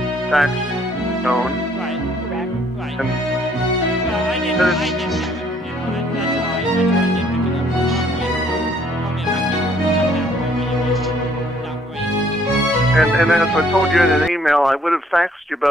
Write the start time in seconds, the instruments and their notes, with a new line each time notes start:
Already playing: double bass section B1, cello section B2, viola section F#3 B3, violin section D#4 D#5
0.15 viola section F#3 B3
0.42 double bass section B1, cello section B2, violin section G#4 G#5
0.68 viola section F#3 B3, violin section F#4 F#5
0.94 double bass section C#2, cello section C#3, viola section F#3 A#3, violin section E4 E5
1.22 viola section F#3 A#3
1.47 double bass section C#2, cello section C#3
1.74 viola section F#3 A#3
1.99 double bass section C#2, cello section C#3
2.26 viola section F#3 A#3
2.51 double bass section B1, cello section B2
2.77 viola section F#3 B3
3.02 double bass section B1, cello section B2, violin section D#4 D#5
3.29 viola section F#3 B3
3.55 double bass section B1, cello section B2, violin section F#4 F#5
3.81 viola section F#3 B3, violin section E4 E5
4.07 double bass section D#2, cello section D#2, viola section F#3 B3, violin section D#4 D#5
4.33 viola section F#3 B3
4.59 cello section D#2, double bass section D#2
4.86 viola section F#3 B3
5.10 double bass section D#2, cello section D#2
5.37 viola section F#3 B3
5.62 double bass section E1, cello section E2, viola section B3 C#4
5.88 viola section G#3 B3
6.13 viola section B3 C#4, violin section E4 E5
6.40 viola section G#3 B3
6.64 double bass section F#1, cello section F#2, viola section A#3 C#4, violin section A#4 A#5
6.91 viola section F#3 A#3, violin section G#4 G#5
7.18 double bass section E1, cello section E2, viola section E3 A#3
7.44 viola section F#3 C#4
7.69 viola section E3 A#3, violin section F#4 F#5
7.96 viola section F#3 C#4
8.21 cello section D#2, double bass section D#2, viola section D#3 B3, violin section B4 B5
8.47 viola section F#3 D#4, violin section A#4 A#5
8.73 double bass section E1, cello section E2, viola section E3 B3
9.25 double bass section F#1, cello section F#2, viola section D#3 B3, violin section G#4 G#5
9.52 violin section F#4 F#5
9.78 viola section E3 A#3, violin section D#4 D#5
10.06 violin section C#4 C#5
10.32 double bass section B1, cello section B2, viola section D#3 B3, violin section B3 B4
11.95 double bass section G#1, cello section G#2, violin section G#4 G#5
12.47 double bass section C#2, cello section C#3, violin section C#5 C#6, viola section E5
12.74 double bass section B1, cello section B2, violin section B4 B5
13.00 double bass section A1, cello section A2, violin section A4 A5
13.27 double bass section G#1, cello section G#2, violin section G#4 G#5
13.52 double bass section F#1, cello section F#2, violin section F#4 F#5, viola section D#5
13.79 viola section C#5
14.06 viola section A4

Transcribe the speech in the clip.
fax tone. Right, Correct. right. And Well, I didn't. I didn't hear it. You know, that, that's why. That's why I didn't pick it up. Normally, normally I pick it up, but somehow my ringer is not ringing. and and as I told you in an email, I would have faxed you, but